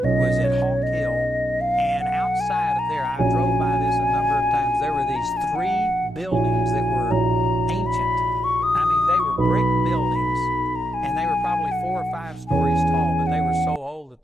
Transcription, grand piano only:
0, 0, Header, 1, 2, 480
1, 0, Start_track
1, 0, Key_signature, 6, "major"
1, 0, Tempo, 789474
1, 22, Time_signature, 4, 2, 24, 8
1, 2903, Tempo, 768246
1, 3869, Key_signature, 5, "major"
1, 5783, Tempo, 778210
1, 8480, End_track
2, 0, Start_track
2, 0, Title_t, "Grand piano"
2, 0, Program_c, 0, 0
2, 0, Control_c, 0, 64, 127
2, 18, Note_on_c, 0, 65, 34
2, 19, Note_on_c, 0, 35, 42
2, 20, Note_on_c, 0, 61, 31
2, 21, Note_on_c, 0, 73, 32
2, 31, Control_c, 0, 64, 0
2, 112, Control_c, 0, 64, 127
2, 1915, Note_off_c, 0, 65, 0
2, 1916, Note_off_c, 0, 35, 0
2, 1916, Note_off_c, 0, 61, 0
2, 1917, Note_off_c, 0, 73, 0
2, 1936, Note_on_c, 0, 66, 34
2, 1937, Note_on_c, 0, 73, 37
2, 1941, Note_on_c, 0, 34, 43
2, 1941, Note_on_c, 0, 61, 35
2, 1952, Control_c, 0, 64, 0
2, 2051, Control_c, 0, 64, 127
2, 3840, Note_off_c, 0, 66, 0
2, 3841, Note_off_c, 0, 73, 0
2, 3843, Note_off_c, 0, 34, 0
2, 3843, Note_off_c, 0, 61, 0
2, 3865, Note_on_c, 0, 73, 34
2, 3866, Note_on_c, 0, 34, 44
2, 3866, Note_on_c, 0, 66, 36
2, 3868, Note_on_c, 0, 64, 36
2, 3879, Control_c, 0, 64, 0
2, 3984, Control_c, 0, 64, 127
2, 4337, Note_off_c, 0, 34, 0
2, 4337, Note_off_c, 0, 66, 0
2, 4337, Note_off_c, 0, 73, 0
2, 4338, Note_off_c, 0, 64, 0
2, 4359, Note_on_c, 0, 64, 39
2, 4359, Note_on_c, 0, 73, 37
2, 4360, Note_on_c, 0, 34, 43
2, 4360, Note_on_c, 0, 66, 37
2, 5760, Note_off_c, 0, 64, 0
2, 5760, Note_off_c, 0, 73, 0
2, 5761, Note_off_c, 0, 34, 0
2, 5761, Note_off_c, 0, 66, 0
2, 5777, Note_on_c, 0, 66, 36
2, 5778, Note_on_c, 0, 63, 34
2, 5780, Note_on_c, 0, 35, 45
2, 5780, Note_on_c, 0, 71, 37
2, 5792, Control_c, 0, 64, 0
2, 5878, Control_c, 0, 64, 127
2, 7676, Note_off_c, 0, 63, 0
2, 7676, Note_off_c, 0, 66, 0
2, 7677, Note_off_c, 0, 35, 0
2, 7677, Note_off_c, 0, 71, 0
2, 7706, Note_on_c, 0, 61, 34
2, 7708, Note_on_c, 0, 40, 42
2, 7708, Note_on_c, 0, 68, 32
2, 7708, Note_on_c, 0, 73, 34
2, 7713, Control_c, 0, 64, 0
2, 7816, Control_c, 0, 64, 127
2, 8480, Note_off_c, 0, 40, 0
2, 8480, Note_off_c, 0, 61, 0
2, 8480, Note_off_c, 0, 68, 0
2, 8480, Note_off_c, 0, 73, 0
2, 8480, End_track
0, 0, End_of_file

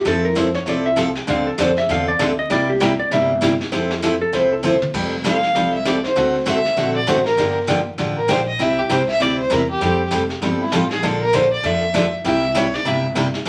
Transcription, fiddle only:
0, 0, Header, 1, 2, 480
1, 0, Start_track
1, 0, Key_signature, -1, "major"
1, 0, Tempo, 304569
1, 93, Time_signature, 4, 2, 24, 8
1, 21251, End_track
2, 0, Start_track
2, 0, Title_t, "Fiddle"
2, 0, Program_c, 0, 110
2, 8294, Note_on_c, 0, 77, 80
2, 9001, Note_off_c, 0, 77, 0
2, 9046, Note_on_c, 0, 76, 85
2, 9252, Note_on_c, 0, 74, 76
2, 9275, Note_off_c, 0, 76, 0
2, 9522, Note_off_c, 0, 74, 0
2, 9531, Note_on_c, 0, 72, 82
2, 9972, Note_off_c, 0, 72, 0
2, 10201, Note_on_c, 0, 76, 102
2, 10913, Note_off_c, 0, 76, 0
2, 10969, Note_on_c, 0, 74, 82
2, 11164, Note_on_c, 0, 72, 91
2, 11187, Note_off_c, 0, 74, 0
2, 11426, Note_off_c, 0, 72, 0
2, 11436, Note_on_c, 0, 70, 92
2, 11883, Note_off_c, 0, 70, 0
2, 12876, Note_on_c, 0, 70, 87
2, 13092, Note_on_c, 0, 72, 97
2, 13115, Note_off_c, 0, 70, 0
2, 13353, Note_off_c, 0, 72, 0
2, 13362, Note_on_c, 0, 75, 96
2, 13568, Note_on_c, 0, 76, 102
2, 13592, Note_off_c, 0, 75, 0
2, 13841, Note_on_c, 0, 67, 84
2, 13865, Note_off_c, 0, 76, 0
2, 14042, Note_on_c, 0, 72, 87
2, 14066, Note_off_c, 0, 67, 0
2, 14314, Note_off_c, 0, 72, 0
2, 14323, Note_on_c, 0, 76, 116
2, 14519, Note_on_c, 0, 74, 96
2, 14543, Note_off_c, 0, 76, 0
2, 14797, Note_off_c, 0, 74, 0
2, 14806, Note_on_c, 0, 72, 88
2, 15003, Note_on_c, 0, 70, 84
2, 15027, Note_off_c, 0, 72, 0
2, 15274, Note_off_c, 0, 70, 0
2, 15283, Note_on_c, 0, 67, 98
2, 15899, Note_off_c, 0, 67, 0
2, 16720, Note_on_c, 0, 64, 77
2, 16920, Note_on_c, 0, 65, 85
2, 16944, Note_off_c, 0, 64, 0
2, 17180, Note_off_c, 0, 65, 0
2, 17190, Note_on_c, 0, 68, 89
2, 17392, Note_on_c, 0, 69, 79
2, 17416, Note_off_c, 0, 68, 0
2, 17658, Note_off_c, 0, 69, 0
2, 17668, Note_on_c, 0, 70, 92
2, 17880, Note_on_c, 0, 72, 92
2, 17904, Note_off_c, 0, 70, 0
2, 18152, Note_off_c, 0, 72, 0
2, 18161, Note_on_c, 0, 74, 93
2, 18361, Note_on_c, 0, 76, 100
2, 18384, Note_off_c, 0, 74, 0
2, 19119, Note_off_c, 0, 76, 0
2, 19321, Note_on_c, 0, 76, 101
2, 19802, Note_on_c, 0, 73, 89
2, 19825, Note_off_c, 0, 76, 0
2, 20074, Note_on_c, 0, 74, 97
2, 20098, Note_off_c, 0, 73, 0
2, 20276, Note_on_c, 0, 76, 82
2, 20300, Note_off_c, 0, 74, 0
2, 20556, Note_off_c, 0, 76, 0
2, 21251, End_track
0, 0, End_of_file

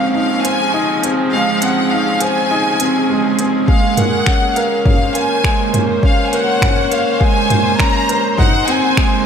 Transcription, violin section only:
0, 0, Header, 1, 2, 480
1, 0, Start_track
1, 0, Key_signature, -5, "minor"
1, 0, Tempo, 588235
1, 1085, Time_signature, 4, 2, 24, 8
1, 7552, End_track
2, 0, Start_track
2, 0, Title_t, "Violin section"
2, 0, Program_c, 0, 48
2, 0, Note_on_c, 0, 77, 85
2, 111, Note_off_c, 0, 77, 0
2, 121, Note_on_c, 0, 77, 96
2, 346, Note_off_c, 0, 77, 0
2, 366, Note_on_c, 0, 80, 103
2, 846, Note_off_c, 0, 80, 0
2, 1081, Note_on_c, 0, 77, 98
2, 1306, Note_off_c, 0, 77, 0
2, 1328, Note_on_c, 0, 78, 91
2, 1567, Note_off_c, 0, 78, 0
2, 1568, Note_on_c, 0, 77, 93
2, 1806, Note_off_c, 0, 77, 0
2, 1810, Note_on_c, 0, 80, 103
2, 2768, Note_off_c, 0, 80, 0
2, 3002, Note_on_c, 0, 77, 91
2, 3227, Note_off_c, 0, 77, 0
2, 3248, Note_on_c, 0, 78, 101
2, 3726, Note_off_c, 0, 78, 0
2, 3727, Note_on_c, 0, 77, 84
2, 3956, Note_off_c, 0, 77, 0
2, 3966, Note_on_c, 0, 77, 96
2, 4189, Note_off_c, 0, 77, 0
2, 4206, Note_on_c, 0, 80, 98
2, 4686, Note_off_c, 0, 80, 0
2, 4940, Note_on_c, 0, 77, 93
2, 5103, Note_off_c, 0, 77, 0
2, 5107, Note_on_c, 0, 80, 67
2, 5165, Note_off_c, 0, 80, 0
2, 5168, Note_on_c, 0, 78, 99
2, 5647, Note_off_c, 0, 78, 0
2, 5647, Note_on_c, 0, 77, 86
2, 5886, Note_off_c, 0, 77, 0
2, 5886, Note_on_c, 0, 80, 108
2, 6365, Note_on_c, 0, 82, 107
2, 6366, Note_off_c, 0, 80, 0
2, 6725, Note_off_c, 0, 82, 0
2, 6844, Note_on_c, 0, 78, 112
2, 7067, Note_off_c, 0, 78, 0
2, 7084, Note_on_c, 0, 80, 103
2, 7552, Note_off_c, 0, 80, 0
2, 7552, End_track
0, 0, End_of_file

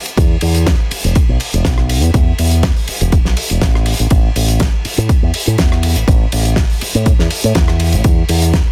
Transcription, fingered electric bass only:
0, 0, Header, 1, 3, 480
1, 0, Start_track
1, 0, Tempo, 491803
1, 172, Time_signature, 4, 2, 24, 8
1, 8502, End_track
2, 0, Start_track
2, 0, Title_t, "Fingered electric bass"
2, 0, Program_c, 0, 33
2, 170, Note_on_c, 0, 40, 95
2, 337, Note_off_c, 0, 40, 0
2, 411, Note_on_c, 0, 40, 100
2, 712, Note_off_c, 0, 40, 0
2, 1017, Note_on_c, 0, 28, 92
2, 1124, Note_off_c, 0, 28, 0
2, 1258, Note_on_c, 0, 35, 88
2, 1334, Note_off_c, 0, 35, 0
2, 1498, Note_on_c, 0, 28, 92
2, 1574, Note_off_c, 0, 28, 0
2, 1610, Note_on_c, 0, 35, 101
2, 1979, Note_off_c, 0, 35, 0
2, 1979, Note_on_c, 0, 40, 99
2, 2055, Note_off_c, 0, 40, 0
2, 2089, Note_on_c, 0, 40, 100
2, 2256, Note_off_c, 0, 40, 0
2, 2332, Note_on_c, 0, 40, 95
2, 2632, Note_off_c, 0, 40, 0
2, 2938, Note_on_c, 0, 28, 101
2, 3095, Note_off_c, 0, 28, 0
2, 3180, Note_on_c, 0, 35, 93
2, 3255, Note_off_c, 0, 35, 0
2, 3421, Note_on_c, 0, 28, 90
2, 3496, Note_off_c, 0, 28, 0
2, 3900, Note_on_c, 0, 33, 101
2, 3975, Note_off_c, 0, 33, 0
2, 4253, Note_on_c, 0, 33, 100
2, 4553, Note_off_c, 0, 33, 0
2, 4858, Note_on_c, 0, 45, 98
2, 4966, Note_off_c, 0, 45, 0
2, 5100, Note_on_c, 0, 40, 92
2, 5175, Note_off_c, 0, 40, 0
2, 5340, Note_on_c, 0, 45, 95
2, 5415, Note_off_c, 0, 45, 0
2, 5452, Note_on_c, 0, 40, 102
2, 5819, Note_off_c, 0, 40, 0
2, 5819, Note_on_c, 0, 33, 98
2, 5895, Note_off_c, 0, 33, 0
2, 5930, Note_on_c, 0, 33, 101
2, 6097, Note_off_c, 0, 33, 0
2, 6174, Note_on_c, 0, 33, 97
2, 6473, Note_off_c, 0, 33, 0
2, 6781, Note_on_c, 0, 45, 94
2, 6937, Note_off_c, 0, 45, 0
2, 7021, Note_on_c, 0, 40, 91
2, 7096, Note_off_c, 0, 40, 0
2, 7261, Note_on_c, 0, 45, 94
2, 7336, Note_off_c, 0, 45, 0
2, 7372, Note_on_c, 0, 40, 101
2, 7741, Note_on_c, 0, 33, 101
2, 7756, Note_off_c, 0, 40, 0
2, 7816, Note_off_c, 0, 33, 0
2, 7852, Note_on_c, 0, 40, 100
2, 8017, Note_off_c, 0, 40, 0
2, 8092, Note_on_c, 0, 40, 97
2, 8392, Note_off_c, 0, 40, 0
2, 8502, End_track
3, 0, Start_track
3, 0, Title_t, "Muted fingered electric bass strokes"
3, 890, Note_on_c, 9, 29, 43
3, 987, Note_off_c, 9, 29, 0
3, 1130, Note_on_c, 9, 29, 44
3, 1228, Note_off_c, 9, 29, 0
3, 2812, Note_on_c, 9, 29, 45
3, 2909, Note_off_c, 9, 29, 0
3, 4733, Note_on_c, 9, 29, 43
3, 4830, Note_off_c, 9, 29, 0
3, 4971, Note_on_c, 9, 29, 46
3, 5069, Note_off_c, 9, 29, 0
3, 6655, Note_on_c, 9, 29, 43
3, 6753, Note_off_c, 9, 29, 0
3, 8502, End_track
0, 0, End_of_file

